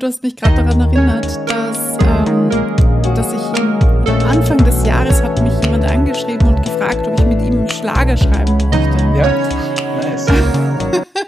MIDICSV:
0, 0, Header, 1, 6, 480
1, 0, Start_track
1, 0, Key_signature, -6, "minor"
1, 0, Tempo, 1034483
1, 210, Time_signature, 4, 2, 24, 8
1, 5121, End_track
2, 0, Start_track
2, 0, Title_t, "Analog synth pad"
2, 0, Program_c, 0, 89
2, 211, Note_on_c, 0, 77, 74
2, 212, Note_on_c, 0, 75, 71
2, 212, Note_on_c, 0, 80, 81
2, 212, Note_on_c, 0, 85, 85
2, 1161, Note_off_c, 0, 85, 0
2, 1168, Note_on_c, 0, 87, 90
2, 2112, Note_off_c, 0, 75, 0
2, 2112, Note_off_c, 0, 77, 0
2, 2112, Note_off_c, 0, 80, 0
2, 2120, Note_off_c, 0, 87, 0
2, 2132, Note_on_c, 0, 71, 83
2, 2132, Note_on_c, 0, 76, 71
2, 2132, Note_on_c, 0, 81, 75
2, 3794, Note_off_c, 0, 71, 0
2, 3794, Note_off_c, 0, 76, 0
2, 3794, Note_off_c, 0, 81, 0
2, 3811, Note_on_c, 0, 73, 77
2, 3811, Note_on_c, 0, 78, 72
2, 3811, Note_on_c, 0, 83, 73
2, 4761, Note_off_c, 0, 83, 0
2, 4772, Note_on_c, 0, 82, 73
2, 5121, Note_off_c, 0, 73, 0
2, 5121, Note_off_c, 0, 78, 0
2, 5121, Note_off_c, 0, 82, 0
2, 5121, End_track
3, 0, Start_track
3, 0, Title_t, "Synth keys"
3, 0, Program_c, 1, 88
3, 204, Note_on_c, 1, 75, 108
3, 215, Note_on_c, 1, 63, 82
3, 269, Note_off_c, 1, 75, 0
3, 280, Note_off_c, 1, 63, 0
3, 295, Control_c, 1, 64, 127
3, 443, Note_on_c, 1, 73, 91
3, 454, Note_on_c, 1, 61, 72
3, 675, Note_off_c, 1, 61, 0
3, 683, Note_on_c, 1, 70, 88
3, 694, Note_off_c, 1, 73, 0
3, 695, Note_on_c, 1, 58, 70
3, 748, Note_off_c, 1, 70, 0
3, 760, Note_off_c, 1, 58, 0
3, 923, Note_on_c, 1, 68, 84
3, 927, Note_on_c, 1, 54, 57
3, 930, Note_on_c, 1, 51, 53
3, 932, Note_on_c, 1, 61, 48
3, 933, Note_on_c, 1, 65, 61
3, 934, Note_on_c, 1, 56, 67
3, 1155, Note_off_c, 1, 56, 0
3, 1162, Note_on_c, 1, 70, 83
3, 1174, Note_off_c, 1, 68, 0
3, 1174, Note_on_c, 1, 58, 68
3, 1633, Note_off_c, 1, 58, 0
3, 1636, Note_off_c, 1, 70, 0
3, 1642, Note_on_c, 1, 70, 86
3, 1654, Note_on_c, 1, 58, 69
3, 1875, Note_off_c, 1, 58, 0
3, 1883, Note_on_c, 1, 69, 90
3, 1893, Note_off_c, 1, 70, 0
3, 1895, Note_on_c, 1, 57, 68
3, 2110, Note_off_c, 1, 54, 0
3, 2111, Note_off_c, 1, 51, 0
3, 2112, Note_off_c, 1, 61, 0
3, 2113, Note_off_c, 1, 65, 0
3, 2125, Note_off_c, 1, 57, 0
3, 2129, Note_on_c, 1, 52, 55
3, 2131, Note_on_c, 1, 57, 51
3, 2132, Note_on_c, 1, 61, 49
3, 2135, Note_on_c, 1, 62, 57
3, 2137, Control_c, 1, 64, 0
3, 2222, Control_c, 1, 64, 127
3, 2363, Note_on_c, 1, 73, 85
3, 2370, Note_off_c, 1, 61, 0
3, 2375, Note_on_c, 1, 61, 64
3, 2381, Note_off_c, 1, 69, 0
3, 2449, Note_off_c, 1, 52, 0
3, 2450, Note_off_c, 1, 57, 0
3, 2452, Note_off_c, 1, 62, 0
3, 3308, Note_off_c, 1, 73, 0
3, 3314, Note_off_c, 1, 61, 0
3, 3815, Control_c, 1, 64, 0
3, 3889, Control_c, 1, 64, 127
3, 4047, Note_on_c, 1, 75, 110
3, 4049, Note_on_c, 1, 52, 53
3, 4050, Note_on_c, 1, 54, 50
3, 4053, Note_on_c, 1, 59, 49
3, 4054, Note_on_c, 1, 63, 59
3, 4055, Note_off_c, 1, 63, 0
3, 4055, Note_on_c, 1, 63, 87
3, 4276, Note_off_c, 1, 63, 0
3, 4285, Note_on_c, 1, 73, 98
3, 4294, Note_on_c, 1, 61, 82
3, 4296, Note_off_c, 1, 75, 0
3, 4369, Note_off_c, 1, 52, 0
3, 4369, Note_off_c, 1, 54, 0
3, 4371, Note_off_c, 1, 59, 0
3, 4754, Note_off_c, 1, 61, 0
3, 4766, Note_on_c, 1, 70, 99
3, 4776, Note_on_c, 1, 58, 71
3, 4782, Note_off_c, 1, 73, 0
3, 5121, Note_off_c, 1, 58, 0
3, 5121, Note_off_c, 1, 70, 0
3, 5121, End_track
4, 0, Start_track
4, 0, Title_t, "Steel-string acoustic guitar"
4, 0, Program_c, 2, 25
4, 211, Note_on_c, 2, 51, 82
4, 451, Note_on_c, 2, 56, 60
4, 1165, Note_off_c, 2, 56, 0
4, 1171, Note_on_c, 2, 56, 65
4, 1405, Note_off_c, 2, 56, 0
4, 1410, Note_on_c, 2, 56, 59
4, 1413, Note_on_c, 2, 61, 62
4, 1416, Note_on_c, 2, 66, 65
4, 1888, Note_off_c, 2, 61, 0
4, 1890, Note_on_c, 2, 61, 56
4, 2130, Note_off_c, 2, 51, 0
4, 2130, Note_on_c, 2, 47, 82
4, 2178, Note_off_c, 2, 56, 0
4, 2369, Note_on_c, 2, 52, 60
4, 2383, Note_off_c, 2, 66, 0
4, 3088, Note_off_c, 2, 52, 0
4, 3089, Note_on_c, 2, 52, 66
4, 3328, Note_off_c, 2, 52, 0
4, 3330, Note_on_c, 2, 52, 62
4, 3334, Note_off_c, 2, 61, 0
4, 3334, Note_on_c, 2, 57, 61
4, 3336, Note_on_c, 2, 62, 65
4, 3808, Note_off_c, 2, 47, 0
4, 3810, Note_on_c, 2, 49, 79
4, 3860, Note_off_c, 2, 57, 0
4, 3861, Note_off_c, 2, 62, 0
4, 4043, Note_off_c, 2, 49, 0
4, 4049, Note_on_c, 2, 49, 78
4, 4288, Note_off_c, 2, 52, 0
4, 4290, Note_on_c, 2, 54, 59
4, 5004, Note_off_c, 2, 54, 0
4, 5010, Note_on_c, 2, 54, 66
4, 5121, Note_off_c, 2, 49, 0
4, 5121, Note_off_c, 2, 54, 0
4, 5121, End_track
5, 0, Start_track
5, 0, Title_t, "Analog synth bass"
5, 0, Program_c, 3, 38
5, 210, Note_on_c, 3, 39, 114
5, 518, Note_off_c, 3, 39, 0
5, 571, Note_on_c, 3, 39, 47
5, 619, Note_off_c, 3, 39, 0
5, 933, Note_on_c, 3, 39, 88
5, 1034, Note_off_c, 3, 39, 0
5, 1052, Note_on_c, 3, 51, 101
5, 1154, Note_off_c, 3, 51, 0
5, 1172, Note_on_c, 3, 34, 49
5, 1220, Note_off_c, 3, 34, 0
5, 1292, Note_on_c, 3, 34, 80
5, 1496, Note_off_c, 3, 34, 0
5, 1768, Note_on_c, 3, 34, 88
5, 1872, Note_off_c, 3, 34, 0
5, 1891, Note_on_c, 3, 34, 87
5, 2096, Note_off_c, 3, 34, 0
5, 2130, Note_on_c, 3, 35, 105
5, 2335, Note_off_c, 3, 35, 0
5, 2490, Note_on_c, 3, 33, 90
5, 2593, Note_off_c, 3, 33, 0
5, 2610, Note_on_c, 3, 38, 91
5, 2815, Note_off_c, 3, 38, 0
5, 2972, Note_on_c, 3, 37, 100
5, 3074, Note_off_c, 3, 37, 0
5, 3210, Note_on_c, 3, 33, 44
5, 3258, Note_off_c, 3, 33, 0
5, 3333, Note_on_c, 3, 33, 88
5, 3537, Note_off_c, 3, 33, 0
5, 3690, Note_on_c, 3, 35, 92
5, 3793, Note_off_c, 3, 35, 0
5, 3810, Note_on_c, 3, 37, 93
5, 4323, Note_off_c, 3, 37, 0
5, 4410, Note_on_c, 3, 37, 48
5, 4458, Note_off_c, 3, 37, 0
5, 4772, Note_on_c, 3, 37, 91
5, 4874, Note_off_c, 3, 37, 0
5, 4890, Note_on_c, 3, 49, 100
5, 4993, Note_off_c, 3, 49, 0
5, 5011, Note_on_c, 3, 32, 47
5, 5059, Note_off_c, 3, 32, 0
5, 5121, End_track
6, 0, Start_track
6, 0, Title_t, "Drums"
6, 210, Note_on_c, 9, 36, 107
6, 210, Note_on_c, 9, 42, 62
6, 256, Note_off_c, 9, 36, 0
6, 257, Note_off_c, 9, 42, 0
6, 330, Note_on_c, 9, 42, 46
6, 377, Note_off_c, 9, 42, 0
6, 571, Note_on_c, 9, 42, 56
6, 617, Note_off_c, 9, 42, 0
6, 690, Note_on_c, 9, 42, 64
6, 698, Note_on_c, 9, 26, 103
6, 737, Note_off_c, 9, 42, 0
6, 744, Note_off_c, 9, 26, 0
6, 810, Note_on_c, 9, 42, 44
6, 856, Note_off_c, 9, 42, 0
6, 930, Note_on_c, 9, 42, 62
6, 932, Note_on_c, 9, 36, 86
6, 977, Note_off_c, 9, 42, 0
6, 978, Note_off_c, 9, 36, 0
6, 1051, Note_on_c, 9, 42, 43
6, 1097, Note_off_c, 9, 42, 0
6, 1171, Note_on_c, 9, 42, 62
6, 1217, Note_off_c, 9, 42, 0
6, 1290, Note_on_c, 9, 42, 61
6, 1291, Note_on_c, 9, 36, 95
6, 1336, Note_off_c, 9, 42, 0
6, 1338, Note_off_c, 9, 36, 0
6, 1409, Note_on_c, 9, 42, 59
6, 1456, Note_off_c, 9, 42, 0
6, 1648, Note_on_c, 9, 42, 64
6, 1655, Note_on_c, 9, 26, 102
6, 1695, Note_off_c, 9, 42, 0
6, 1702, Note_off_c, 9, 26, 0
6, 1768, Note_on_c, 9, 36, 86
6, 1770, Note_on_c, 9, 42, 43
6, 1814, Note_off_c, 9, 36, 0
6, 1816, Note_off_c, 9, 42, 0
6, 1889, Note_on_c, 9, 42, 37
6, 1935, Note_off_c, 9, 42, 0
6, 1950, Note_on_c, 9, 42, 49
6, 1996, Note_off_c, 9, 42, 0
6, 2010, Note_on_c, 9, 42, 58
6, 2057, Note_off_c, 9, 42, 0
6, 2070, Note_on_c, 9, 42, 64
6, 2116, Note_off_c, 9, 42, 0
6, 2130, Note_on_c, 9, 36, 104
6, 2130, Note_on_c, 9, 42, 59
6, 2176, Note_off_c, 9, 36, 0
6, 2176, Note_off_c, 9, 42, 0
6, 2250, Note_on_c, 9, 42, 46
6, 2296, Note_off_c, 9, 42, 0
6, 2368, Note_on_c, 9, 36, 82
6, 2414, Note_off_c, 9, 36, 0
6, 2490, Note_on_c, 9, 42, 58
6, 2536, Note_off_c, 9, 42, 0
6, 2610, Note_on_c, 9, 42, 58
6, 2617, Note_on_c, 9, 26, 110
6, 2656, Note_off_c, 9, 42, 0
6, 2664, Note_off_c, 9, 26, 0
6, 2730, Note_on_c, 9, 42, 40
6, 2776, Note_off_c, 9, 42, 0
6, 2851, Note_on_c, 9, 42, 63
6, 2897, Note_off_c, 9, 42, 0
6, 2971, Note_on_c, 9, 42, 42
6, 2972, Note_on_c, 9, 36, 93
6, 3018, Note_off_c, 9, 36, 0
6, 3018, Note_off_c, 9, 42, 0
6, 3091, Note_on_c, 9, 42, 67
6, 3137, Note_off_c, 9, 42, 0
6, 3211, Note_on_c, 9, 42, 58
6, 3257, Note_off_c, 9, 42, 0
6, 3330, Note_on_c, 9, 42, 57
6, 3332, Note_on_c, 9, 36, 101
6, 3376, Note_off_c, 9, 42, 0
6, 3378, Note_off_c, 9, 36, 0
6, 3569, Note_on_c, 9, 42, 65
6, 3576, Note_on_c, 9, 26, 104
6, 3615, Note_off_c, 9, 42, 0
6, 3622, Note_off_c, 9, 26, 0
6, 3690, Note_on_c, 9, 42, 40
6, 3737, Note_off_c, 9, 42, 0
6, 3809, Note_on_c, 9, 42, 39
6, 3810, Note_on_c, 9, 36, 93
6, 3856, Note_off_c, 9, 36, 0
6, 3856, Note_off_c, 9, 42, 0
6, 3869, Note_on_c, 9, 42, 49
6, 3915, Note_off_c, 9, 42, 0
6, 3929, Note_on_c, 9, 42, 57
6, 3976, Note_off_c, 9, 42, 0
6, 3989, Note_on_c, 9, 42, 65
6, 4035, Note_off_c, 9, 42, 0
6, 4050, Note_on_c, 9, 42, 61
6, 4096, Note_off_c, 9, 42, 0
6, 4170, Note_on_c, 9, 42, 47
6, 4216, Note_off_c, 9, 42, 0
6, 4411, Note_on_c, 9, 42, 59
6, 4457, Note_off_c, 9, 42, 0
6, 4530, Note_on_c, 9, 42, 61
6, 4538, Note_on_c, 9, 26, 100
6, 4577, Note_off_c, 9, 42, 0
6, 4584, Note_off_c, 9, 26, 0
6, 4650, Note_on_c, 9, 42, 40
6, 4696, Note_off_c, 9, 42, 0
6, 4771, Note_on_c, 9, 42, 65
6, 4772, Note_on_c, 9, 36, 86
6, 4817, Note_off_c, 9, 42, 0
6, 4818, Note_off_c, 9, 36, 0
6, 4892, Note_on_c, 9, 42, 46
6, 4938, Note_off_c, 9, 42, 0
6, 5012, Note_on_c, 9, 42, 61
6, 5059, Note_off_c, 9, 42, 0
6, 5121, End_track
0, 0, End_of_file